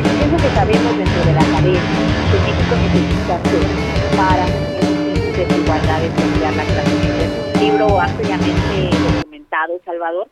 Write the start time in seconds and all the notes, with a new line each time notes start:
0.04 A1 A2, snare, crash
0.21 D1 D2, kick
0.38 D1 D2, kick, crash
0.55 D1 D2, kick
0.72 G1 G2, snare, crash
0.90 muted picked electric bass stroke, muted distorted electric guitar stroke
1.06 D1 D2, kick, crash
1.23 D1 D2, kick
1.39 D#1 D#2, snare, crash
1.56 D1 D2, kick
1.74 A1 A2, kick
1.92 snare
2.08 D1 D2, kick
2.25 D#1 D#2, mid tom
2.43 mid tom
2.59 F1 F2, kick
2.76 floor tom
2.94 snare
3.10 D1 D2, kick, open hi-hat
3.26 D1 D2
3.43 F1 F2, snare, open hi-hat
3.61 D1 D2 G4, kick
3.77 A4, open hi-hat
3.94 D#1 D#2 D5, kick
4.10 D1 D2, snare, open hi-hat
4.30 F1 F2, kick
4.42 D5
4.47 D1 D2, kick, open hi-hat
4.78 D5, snare, open hi-hat
5.14 A#4, kick, open hi-hat
5.30 D1 A4
5.34 D2
5.48 muted picked electric bass stroke, muted distorted electric guitar stroke, snare, open hi-hat
5.66 D1 D2, kick
5.83 G1 G2, kick, open hi-hat
5.99 G1 G2
6.17 A#1 A#2, snare, open hi-hat
6.35 G1 G2 G4, kick
6.52 A4, open hi-hat
6.69 G#1 G#2 D5, kick
6.86 G1 G2, snare, open hi-hat
7.02 A#1 A#2, kick
7.20 G1 G2 D5, kick, open hi-hat
7.54 G5, snare, open hi-hat
7.89 kick, open hi-hat
8.05 G1 G2
8.22 muted picked electric bass stroke, muted distorted electric guitar stroke, snare
8.38 G1 G2, snare
8.56 D1 D2, kick, open hi-hat
8.73 D1 D2
8.90 F1 F2, snare, open hi-hat
9.08 D1 D2 C5, kick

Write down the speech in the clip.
qué es lo que sabemos dentro de la academia que México necesita hacer para reducir sus desigualdades y ampliar la clase media. Es un libro ampliamente documentado, Salvador.